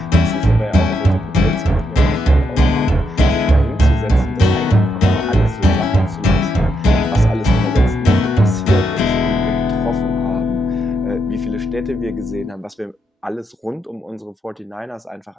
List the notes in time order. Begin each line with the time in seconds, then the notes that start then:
Already playing: E2
0.01 muted upright bass stroke
0.12 E2 E3 G3 C#4 E4
0.31 C#4 E4, muted upright bass stroke
0.43 A1 A2
0.62 muted upright bass stroke
0.73 E2 E3 G3 C#4 E4
0.92 C#4 E4
1.04 E2 F#2
1.23 muted upright bass stroke
1.35 F#1 E3 G3 C#4 E4
1.53 C#4 E4
1.65 E1 E2
1.84 muted upright bass stroke
1.96 B1 D3 G#3 B3 E4
2.14 B3 E4, muted upright bass stroke
2.26 C#2 B2
2.45 muted upright bass stroke
2.56 B1 D3 G#3 B3 E4
2.75 muted upright bass stroke
2.87 E1 E2
3.06 muted upright bass stroke
3.17 B1 D3 G#3 B3 E4
3.36 muted upright bass stroke
3.48 C#2 G#2
3.67 muted upright bass stroke
3.79 C#2 A2
3.97 muted upright bass stroke
4.10 B1 B2
4.29 muted upright bass stroke
4.40 F#2 D#3 A3 B3 F#4
4.71 F#2 G#2
4.90 muted upright bass stroke
5.01 F#2 D#3 A3 B3 F#4
5.20 B3 F#4, muted upright bass stroke
5.33 A1 A2
5.51 muted upright bass stroke
5.62 E2 E3 G3 C#4 E4
5.82 C#4 E4, muted upright bass stroke
5.93 E2 F#2
6.11 muted upright bass stroke
6.24 F#1 E3 G3 C#4 E4
6.42 C#4 E4, muted upright bass stroke
6.54 E1 E2
6.73 muted upright bass stroke
6.84 B1 D3 G#3 B3 E4
7.03 B3 E4, muted upright bass stroke
7.15 A1 A2
7.34 muted upright bass stroke
7.44 A#1 E3 G3 C#4 E4
7.64 C#4 E4, muted upright bass stroke
7.76 B1 B2
7.95 muted upright bass stroke
8.05 F#2 D#3 A3 B3 F#4
8.23 B3 F#4, muted upright bass stroke
8.37 F#2 G#2
8.56 muted upright bass stroke
8.66 F#2 D#3 A3 B3 F#4
8.86 muted upright bass stroke
8.96 E1 E2 B2 D3 G#3 B3 E4